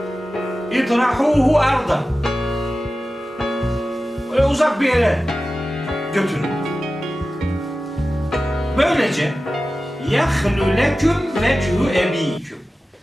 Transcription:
0.00 0.34 F#3 loud
0.00 0.35 F4 loud
0.00 5.23 F4 medium
0.00 0.35 G#4 loud
0.00 2.21 G#4 medium
0.00 0.35 A#4 loud
0.00 2.20 A#4 medium
0.00 0.35 D#5 loud
0.34 1.77 F#3 medium
0.34 1.78 F4 medium
0.34 1.78 G#4 medium
0.34 1.78 A#4 medium
0.34 1.78 D#5 medium
1.13 muted fingered electric bass stroke soft
1.34 1.76 G#1 medium
1.89 muted fingered electric bass stroke soft
2.10 2.27 C#2 medium
2.23 2.73 A#1 loud
2.23 3.31 A#3 loud
2.23 5.26 A#3 medium
2.23 3.32 F4 medium
2.23 5.25 G#4 medium
2.23 3.32 G#4 loud
2.23 5.25 C#5 medium
2.23 3.32 C#5 loud
2.85 muted fingered electric bass stroke soft
3.38 4.82 A#3 medium
3.38 4.82 F4 medium
3.38 4.82 G#4 medium
3.38 4.83 C#5 loud
3.38 muted fingered electric bass stroke soft
3.63 3.75 B1 medium
4.18 muted fingered electric bass stroke soft
4.39 4.51 C#2 medium
4.94 5.31 E2 medium
5.28 5.77 D#2 loud
5.28 5.83 D#3 loud
5.28 5.83 C#4 loud
5.28 8.29 D#4 medium
5.28 5.84 F#4 medium
5.28 5.84 G#4 loud
5.28 8.30 C#5 medium
5.28 5.84 F5 loud
5.87 6.39 D#3 medium
5.87 6.39 C#4 medium
5.87 6.39 F#4 medium
5.87 6.39 G#4 medium
5.87 6.39 C#5 loud
5.91 muted fingered electric bass stroke soft
6.42 7.86 D#3 medium
6.42 7.86 F#3 medium
6.42 7.86 C#4 medium
6.42 6.63 C#4 medium
6.42 7.86 G#4 medium
6.42 6.63 A#4 medium
6.42 6.50 F#5 medium
6.51 7.90 G#5 medium
6.65 6.81 F4 medium
6.65 6.80 C#5 medium
6.82 7.02 F#4 medium
6.82 7.01 D#5 medium
7.02 7.38 F4 medium
7.02 7.38 C#5 medium
7.21 muted fingered electric bass stroke soft
7.41 7.55 F2 medium
7.41 8.29 C#4 medium
7.41 8.29 A#4 medium
7.98 8.26 D2 loud
8.32 8.81 C#2 loud
8.32 9.39 C#3 loud
8.32 11.33 B3 medium
8.32 9.40 B3 loud
8.32 10.58 C#4 medium
8.32 9.40 F#4 loud
8.32 9.40 A#4 loud
8.32 9.40 D#5 loud
8.94 muted fingered electric bass stroke soft
9.46 10.60 C#3 medium
9.46 10.60 B3 medium
9.46 10.58 F#4 medium
9.46 10.60 A#4 medium
9.46 9.54 D#5 medium
9.54 10.64 F5 loud
10.08 10.20 C#3 loud
10.25 10.40 C#2 medium
10.46 10.58 A#1 medium
10.59 10.91 G1 medium
10.59 11.31 G3 medium
10.59 11.36 G3 medium
10.59 11.32 F#4 medium
10.59 11.32 A4 medium
10.59 11.35 A4 medium
10.59 11.32 B4 medium
10.59 11.36 E5 medium
10.59 11.32 E5 medium
11.01 11.16 G1 medium
11.35 11.84 F#1 loud
11.35 11.91 F#3 loud
11.35 11.91 F4 medium
11.35 12.38 F4 medium
11.35 11.91 G#4 loud
11.35 11.91 A#4 medium
11.35 12.38 A#4 medium
11.35 11.92 D#5 loud
11.94 12.38 F#3 medium
11.94 12.38 F4 medium
11.94 12.38 G#4 medium
11.94 12.38 A#4 medium
11.94 12.01 D5 medium
11.94 muted fingered electric bass stroke soft
12.03 12.38 D#5 medium

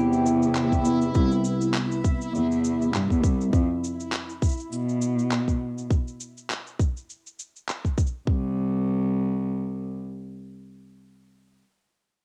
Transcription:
0.00 1.07 E2 medium
0.00 1.15 C3 medium
0.00 3.48 C3 medium
0.00 3.48 B3 medium
0.00 1.36 C4 medium
0.00 0.24 E4 medium
0.00 3.48 E4 medium
0.00 3.54 E4 medium
0.00 0.56 G4 medium
0.00 3.54 E5 medium
0.13 cabasa soft
0.26 0.84 E4 medium
0.26 cabasa medium
0.42 cabasa soft
0.55 1.72 G4 medium
0.55 clap medium
0.55 cabasa soft
0.72 kick medium
0.72 cabasa soft
0.85 1.22 E4 medium
0.85 cabasa medium
1.01 cabasa soft
1.14 1.25 C2 medium
1.14 kick loud
1.14 cabasa soft
1.31 cabasa soft
1.44 cabasa medium
1.61 cabasa soft
1.74 clap loud
1.74 cabasa soft
1.91 cabasa soft
2.04 kick loud
2.04 cabasa medium
2.21 cabasa soft
2.34 2.85 E2 medium
2.34 cabasa soft
2.51 cabasa soft
2.64 cabasa medium
2.81 cabasa soft
2.94 3.04 G2 medium
2.94 clap medium
2.94 cabasa soft
3.10 3.25 E2 medium
3.10 kick medium
3.10 cabasa soft
3.23 3.43 C2 medium
3.23 kick loud
3.23 cabasa medium
3.41 cabasa soft
3.53 3.63 F2 medium
3.53 kick loud
3.53 cabasa soft
3.84 cabasa medium
4.00 cabasa soft
4.12 clap medium
4.12 cabasa soft
4.29 cabasa soft
4.42 kick medium
4.42 cabasa medium
4.45 cabasa medium
4.48 cabasa soft
4.51 cabasa soft
4.53 cabasa soft
4.57 cabasa soft
4.59 cabasa soft
4.72 5.82 B2 medium
4.72 cabasa soft
4.89 cabasa soft
5.02 cabasa medium
5.19 cabasa soft
5.31 clap loud
5.31 cabasa soft
5.48 kick medium
5.48 cabasa soft
5.78 cabasa soft
5.91 kick loud
5.91 cabasa soft
6.08 cabasa soft
6.20 cabasa medium
6.37 cabasa soft
6.50 clap medium
6.50 cabasa soft
6.67 cabasa soft
6.79 kick medium
6.79 cabasa medium
6.97 cabasa soft
7.10 cabasa soft
7.27 cabasa soft
7.39 cabasa medium
7.56 cabasa soft
7.68 clap medium
7.68 cabasa soft
7.85 kick soft
7.85 cabasa soft
7.98 kick medium
7.98 cabasa medium
8.06 cabasa soft
8.27 10.02 C2 medium
8.27 kick medium

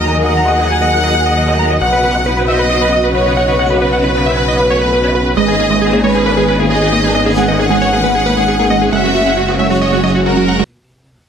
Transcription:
0.00 1.79 D#2 medium
0.00 1.78 D#3 medium
0.00 5.33 F#3 medium
0.00 1.78 A#3 medium
0.00 1.80 G#4 medium
0.00 0.17 D#5 medium
0.00 0.11 A#5 medium
0.15 0.22 D#5 medium
0.26 0.33 D#5 medium
0.26 1.73 F#5 loud
0.37 0.44 A#5 medium
0.48 0.55 D#5 medium
0.59 0.66 D#5 medium
0.70 0.77 G#5 medium
0.81 0.88 D#5 medium
0.92 0.99 F#5 medium
1.04 1.11 D#5 medium
1.15 1.22 F#5 medium
1.26 1.33 D#5 medium
1.37 1.44 D#5 medium
1.48 1.55 D#5 medium
1.59 1.66 A#5 medium
1.70 1.77 D#5 medium
1.81 5.35 B1 medium
1.81 5.33 C#3 medium
1.81 3.57 B3 medium
1.81 5.33 F#4 medium
1.81 2.39 F#5 medium
1.81 1.88 F#5 loud
1.92 1.99 B4 medium
2.04 2.11 B4 medium
2.15 2.22 F#5 medium
2.26 2.33 B4 medium
2.37 2.44 B4 medium
2.48 3.06 D#5 medium
2.48 2.55 E5 medium
2.59 2.66 B4 medium
2.70 2.77 D#5 medium
2.81 2.88 B4 medium
2.92 2.99 D#5 medium
3.04 3.11 B4 medium
3.15 3.22 B4 medium
3.15 3.72 C#5 medium
3.26 3.33 B4 medium
3.37 3.44 F#5 medium
3.48 3.55 B4 medium
3.59 10.64 C#4 medium
3.59 3.66 F#5 loud
3.70 3.77 B4 medium
3.81 5.28 B4 loud
3.81 3.88 B4 medium
3.93 4.00 F#5 medium
4.04 4.11 B4 medium
4.15 4.22 B4 medium
4.26 4.33 E5 medium
4.37 4.44 B4 medium
4.48 4.55 D#5 medium
4.59 4.66 B4 medium
4.70 4.77 C#5 medium
4.81 4.88 B4 medium
4.93 5.00 B4 medium
5.04 5.11 B4 medium
5.15 5.22 B4 medium
5.26 5.33 B4 medium
5.37 8.90 G#1 medium
5.37 8.89 D#3 medium
5.37 5.45 G#3 medium
5.37 8.89 B3 medium
5.37 8.89 G#4 medium
5.37 5.95 D#5 medium
5.37 5.44 D#5 loud
5.48 5.55 G#4 medium
5.59 5.65 A#3 medium
5.59 5.66 G#4 medium
5.70 5.79 G#3 medium
5.70 5.77 D#5 medium
5.82 5.88 G#4 medium
5.93 5.98 A#3 medium
5.93 6.00 G#4 medium
6.04 6.12 G#3 medium
6.04 6.61 B4 medium
6.04 6.11 C#5 medium
6.15 6.22 G#4 medium
6.26 6.31 A#3 medium
6.26 6.33 B4 medium
6.37 6.45 G#3 medium
6.37 6.44 G#4 medium
6.48 6.55 B4 medium
6.59 6.65 A#3 medium
6.59 6.66 G#4 medium
6.70 6.79 G#3 medium
6.70 6.77 G#4 medium
6.70 7.28 D#5 medium
6.82 6.88 G#4 medium
6.92 6.98 A#3 medium
6.92 7.00 D#5 medium
7.04 7.12 G#3 medium
7.04 7.11 G#4 medium
7.15 7.22 D#5 loud
7.26 7.31 A#3 medium
7.26 7.33 G#4 medium
7.37 7.45 G#3 medium
7.37 7.44 G#4 medium
7.37 8.84 F#5 loud
7.48 7.55 D#5 medium
7.59 7.65 A#3 medium
7.59 7.66 G#4 medium
7.70 7.79 G#3 medium
7.70 7.77 G#4 medium
7.82 7.88 C#5 medium
7.92 7.98 A#3 medium
7.92 8.00 G#4 medium
8.04 8.12 G#3 medium
8.04 8.11 B4 medium
8.15 8.22 G#4 medium
8.26 8.31 A#3 medium
8.26 8.33 B4 medium
8.37 8.45 G#3 medium
8.37 8.44 G#4 medium
8.48 8.55 G#4 medium
8.59 8.65 A#3 medium
8.59 8.66 G#4 medium
8.70 8.79 G#3 medium
8.70 8.77 D#5 medium
8.81 8.88 G#4 medium
8.92 10.64 F#1 medium
8.92 10.64 C#3 medium
8.92 10.64 G#3 medium
8.92 8.98 G#3 medium
8.92 10.64 F#4 medium
8.92 9.50 E5 loud
8.92 8.99 F#5 medium
9.04 9.12 F#3 medium
9.04 9.11 F#4 medium
9.15 9.22 F#4 medium
9.26 9.31 G#3 medium
9.26 9.33 F#5 loud
9.37 9.45 F#3 medium
9.37 9.44 F#4 medium
9.48 9.55 F#4 medium
9.59 9.65 G#3 medium
9.59 10.17 C#5 medium
9.59 9.66 E5 medium
9.70 9.79 F#3 medium
9.70 9.77 F#4 medium
9.81 9.88 D#5 medium
9.92 9.98 G#3 medium
9.92 9.99 F#4 medium
10.04 10.12 F#3 medium
10.04 10.11 D#5 medium
10.15 10.22 F#4 medium
10.26 10.31 G#3 medium
10.26 10.33 F#4 medium
10.26 10.64 A#4 medium
10.37 10.45 F#3 medium
10.37 10.44 F#4 medium
10.48 10.55 F#5 medium
10.59 10.64 G#3 medium
10.59 10.64 F#4 medium

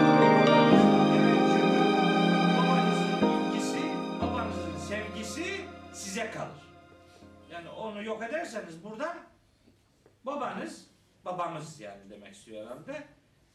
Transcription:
0.00 0.72 C3 medium
0.00 1.32 D#3 medium
0.00 0.21 A#3 medium
0.00 0.23 A#3 medium
0.00 0.24 C4 medium
0.00 0.82 D4 medium
0.00 0.72 D#4 medium
0.00 0.21 G4 medium
0.00 0.22 A#4 medium
0.00 0.68 A#4 medium
0.00 0.68 C5 medium
0.00 0.47 D5 medium
0.00 0.74 D#5 medium
0.00 0.74 F5 medium
0.00 0.73 G5 medium
0.00 0.68 D6 medium
0.22 0.47 G#3 medium
0.22 0.46 G4 medium
0.22 0.46 A#4 medium
0.22 0.68 A#5 medium
0.47 0.82 A#3 medium
0.47 0.95 A#4 medium
0.47 0.94 D5 medium
0.71 4.18 F3 medium
0.71 0.78 G3 medium
0.71 4.18 G#3 medium
0.71 2.07 C4 medium
0.71 2.07 D#4 medium
0.71 2.08 F4 medium
0.71 2.08 G4 loud
0.71 4.18 G5 medium
0.71 8.68 D#6 medium
0.78 2.10 G#3 medium
3.21 4.20 G#3 medium
3.21 4.22 C4 medium
3.21 4.21 D#4 medium
3.21 4.21 F4 medium
3.21 4.22 A#4 medium
4.21 5.82 F2 medium
4.21 5.82 G#3 medium
4.21 5.82 C#4 medium
4.21 5.82 D#4 medium
4.21 8.68 F4 medium
4.21 5.82 F4 medium
4.21 8.68 C5 medium
4.21 5.82 C5 loud
4.21 8.68 F5 medium
7.21 8.23 F2 medium
7.21 8.23 G#3 medium
7.21 8.24 C#4 medium
7.21 8.24 D#4 medium
7.21 8.24 F4 medium
7.21 8.24 C5 medium

